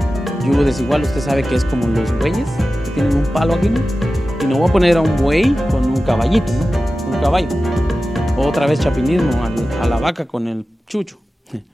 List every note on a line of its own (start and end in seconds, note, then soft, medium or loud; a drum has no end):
0.00 0.50 F3 medium
0.00 0.50 G3 medium
0.00 0.55 A#3 loud
0.00 0.55 D#4 medium
0.00 0.49 F4 medium
0.00 0.55 F4 medium
0.00 0.15 G4 medium
0.00 0.28 A#4 loud
0.00 0.41 D5 loud
0.00 kick loud
0.00 shaker medium
0.14 0.26 G4 medium
0.14 0.26 D#5 medium
0.14 shaker medium
0.27 0.40 A#4 medium
0.27 0.40 G5 medium
0.27 cross-stick loud
0.27 shaker loud
0.40 0.65 D5 medium
0.40 0.65 A#5 medium
0.40 mid tom medium
0.40 shaker medium
0.51 0.89 C2 loud
0.51 4.62 G3 medium
0.51 0.83 C4 medium
0.51 6.69 C4 medium
0.51 0.83 D4 medium
0.51 2.57 E4 loud
0.51 0.84 E4 medium
0.51 0.84 G4 medium
0.51 0.85 B4 loud
0.51 kick loud
0.51 shaker medium
0.66 shaker medium
0.78 shaker medium
0.91 1.27 B1 medium
0.91 1.32 C4 medium
0.91 1.33 D4 medium
0.91 1.33 E4 medium
0.91 1.33 G4 medium
0.91 1.34 D5 loud
0.91 cross-stick loud
0.91 shaker soft
1.04 kick medium
1.04 shaker loud
1.18 shaker soft
1.29 1.66 C2 loud
1.29 shaker loud
1.42 1.84 C4 loud
1.42 1.84 D4 medium
1.42 1.85 E4 medium
1.42 1.85 G4 medium
1.42 1.85 B4 loud
1.42 shaker medium
1.56 kick loud
1.56 shaker medium
1.69 shaker medium
1.82 2.06 C2 medium
1.82 shaker medium
1.94 2.15 C4 medium
1.94 2.15 D4 medium
1.94 2.16 E4 medium
1.94 2.16 G4 medium
1.94 2.17 A4 loud
1.94 mid tom medium
1.94 shaker medium
2.07 2.21 D6 medium
2.07 kick loud
2.07 shaker medium
2.21 2.33 A1 medium
2.21 2.33 D5 medium
2.21 2.33 B5 medium
2.21 cross-stick medium
2.21 shaker medium
2.34 2.57 B1 loud
2.34 2.47 C5 medium
2.34 2.46 A5 medium
2.34 shaker loud
2.47 2.60 B4 medium
2.47 2.72 G5 medium
2.47 mid tom medium
2.47 shaker medium
2.58 2.96 A1 loud
2.58 2.90 A3 medium
2.58 2.90 C4 medium
2.58 2.91 E4 medium
2.58 4.64 G4 loud
2.58 2.91 G4 medium
2.58 2.91 B4 loud
2.58 kick loud
2.58 shaker medium
2.73 shaker medium
2.85 shaker medium
2.97 3.34 G1 loud
2.97 3.39 A3 medium
2.97 3.39 C4 medium
2.97 3.40 E4 medium
2.97 3.40 G4 medium
2.97 3.40 C5 loud
2.97 shaker medium
3.11 kick medium
3.11 shaker loud
3.24 shaker soft
3.36 3.61 A1 loud
3.36 shaker medium
3.49 3.91 A3 loud
3.49 3.91 C4 medium
3.49 3.91 E4 medium
3.49 3.92 G4 medium
3.49 3.92 C5 loud
3.49 shaker medium
3.62 3.75 A1 loud
3.62 kick loud
3.62 shaker medium
3.76 4.00 G1 loud
3.76 cross-stick loud
3.76 shaker medium
3.89 shaker medium
4.01 4.14 A1 medium
4.01 4.22 A3 medium
4.01 4.22 C4 medium
4.01 4.23 E4 medium
4.01 4.15 G4 medium
4.01 4.15 A4 loud
4.01 cross-stick loud
4.01 mid tom medium
4.01 shaker medium
4.14 kick loud
4.14 shaker medium
4.28 4.40 D5 medium
4.28 4.40 B5 medium
4.28 shaker medium
4.40 4.54 B4 medium
4.40 4.53 G5 medium
4.40 cross-stick loud
4.40 shaker loud
4.54 4.79 G4 medium
4.54 4.78 E5 medium
4.54 mid tom medium
4.54 shaker medium
4.65 5.03 F1 loud
4.65 4.97 G#3 medium
4.65 6.71 G#3 medium
4.65 4.97 C4 medium
4.65 8.76 F4 medium
4.65 4.98 F4 medium
4.65 4.98 G#4 medium
4.65 4.98 C5 loud
4.65 kick loud
4.65 shaker medium
4.80 shaker medium
4.92 shaker medium
5.04 5.41 F1 loud
5.04 5.46 G#3 medium
5.04 5.46 C4 medium
5.04 5.47 F4 medium
5.04 5.47 G#4 medium
5.04 5.47 D5 loud
5.04 cross-stick medium
5.04 shaker soft
5.18 kick medium
5.18 shaker loud
5.31 shaker medium
5.43 5.68 F1 loud
5.43 cross-stick medium
5.43 shaker medium
5.56 5.98 G#3 loud
5.56 5.98 C4 medium
5.56 5.98 F4 medium
5.56 5.99 G#4 medium
5.56 5.99 C5 loud
5.56 shaker medium
5.69 5.82 G1 loud
5.69 kick loud
5.69 shaker medium
5.83 shaker medium
5.96 6.08 F1 medium
5.96 shaker medium
6.08 6.20 G1 loud
6.08 6.29 G#3 loud
6.08 6.29 C4 medium
6.08 6.22 F4 medium
6.08 6.21 G#4 medium
6.08 6.22 D5 loud
6.08 shaker medium
6.21 6.46 G#4 medium
6.21 6.46 F5 medium
6.21 kick loud
6.21 shaker medium
6.35 6.46 F1 medium
6.35 cross-stick medium
6.35 shaker medium
6.47 6.60 G#1 medium
6.47 6.60 F4 medium
6.47 6.60 D5 medium
6.47 open hi-hat medium
6.47 shaker loud
6.61 6.75 G1 medium
6.61 6.86 E4 medium
6.61 6.85 C5 medium
6.61 mid tom medium
6.61 shaker medium
6.72 7.09 D#2 loud
6.72 8.78 F3 medium
6.72 8.78 G3 medium
6.72 7.04 A#3 loud
6.72 7.04 D#4 medium
6.72 6.85 F4 loud
6.72 7.04 F4 medium
6.72 6.85 G4 medium
6.72 7.05 G4 medium
6.72 6.85 D5 loud
6.72 7.05 D5 loud
6.72 kick loud
6.72 low conga medium
6.72 shaker medium
6.87 shaker medium
6.99 low bongo soft
6.99 shaker medium
7.11 7.48 D2 medium
7.11 7.53 A#3 medium
7.11 7.53 D#4 medium
7.11 7.23 F4 medium
7.11 7.53 F4 medium
7.11 7.23 G4 medium
7.11 7.54 G4 medium
7.11 7.23 D5 medium
7.11 7.54 D5 loud
7.11 shaker soft
7.24 kick medium
7.24 high bongo medium
7.24 low conga medium
7.24 shaker loud
7.38 shaker soft
7.50 7.75 D#2 loud
7.50 7.62 F4 medium
7.50 7.62 G4 medium
7.50 7.63 D5 medium
7.50 shaker medium
7.63 8.04 A#3 loud
7.63 8.05 D#4 medium
7.63 8.05 F4 medium
7.63 8.06 G4 medium
7.63 7.71 C#5 medium
7.63 shaker medium
7.72 8.09 D5 loud
7.76 7.89 D2 loud
7.76 8.12 F4 medium
7.76 8.13 G4 medium
7.76 8.13 D5 loud
7.76 kick loud
7.76 high bongo medium
7.76 low conga medium
7.76 shaker medium
7.90 8.14 A#1 medium
7.90 cross-stick loud
7.90 shaker medium
8.02 shaker medium
8.15 8.27 D2 loud
8.15 8.36 A#3 medium
8.15 8.36 D#4 medium
8.15 8.51 F4 medium
8.15 8.36 F4 medium
8.15 8.51 G4 medium
8.15 8.37 G4 medium
8.15 8.51 D5 medium
8.15 8.37 D5 loud
8.15 cross-stick loud
8.15 mid tom medium
8.15 low bongo medium
8.15 shaker medium
8.28 kick loud
8.28 high bongo medium
8.28 shaker medium
8.41 8.72 A#3 medium
8.41 8.72 D#4 medium
8.41 8.73 F4 medium
8.41 8.73 G4 medium
8.41 8.73 D5 loud
8.41 shaker medium
8.54 8.78 F4 medium
8.54 8.78 G4 medium
8.54 8.78 D5 medium
8.54 cross-stick loud
8.54 shaker loud
8.67 mid tom medium
8.67 low bongo medium
8.67 shaker medium
8.79 9.16 C2 loud
8.79 9.11 C4 loud
8.79 8.92 C4 loud
8.79 10.10 C4 medium
8.79 9.11 D4 medium
8.79 10.10 E4 medium
8.79 8.92 E4 medium
8.79 9.11 E4 medium
8.79 9.12 G4 medium
8.79 10.10 B4 medium
8.79 8.92 B4 loud
8.79 9.12 B4 loud
8.79 kick loud
8.79 low conga medium
8.79 shaker medium
8.94 shaker medium
9.06 low bongo soft
9.06 shaker medium
9.18 9.55 B1 medium
9.18 9.60 C4 loud
9.18 9.30 C4 medium
9.18 9.60 D4 medium
9.18 9.30 E4 medium
9.18 9.60 E4 medium
9.18 9.61 G4 medium
9.18 9.30 B4 medium
9.18 9.61 B4 loud
9.18 cross-stick medium
9.18 shaker soft
9.31 kick medium
9.31 high bongo medium
9.31 low conga medium
9.31 shaker loud
9.45 shaker medium
9.57 9.94 C2 loud
9.57 9.69 C4 medium
9.57 9.69 E4 medium
9.57 9.69 B4 medium
9.57 shaker loud
9.70 10.10 C4 loud
9.70 10.10 D4 medium
9.70 10.10 E4 medium
9.70 10.10 G4 medium
9.70 10.10 B4 loud
9.70 shaker medium
9.83 10.10 C4 loud
9.83 10.10 E4 medium
9.83 10.10 B4 loud
9.83 kick loud
9.83 high bongo medium
9.83 low conga medium
9.83 shaker medium
9.97 shaker medium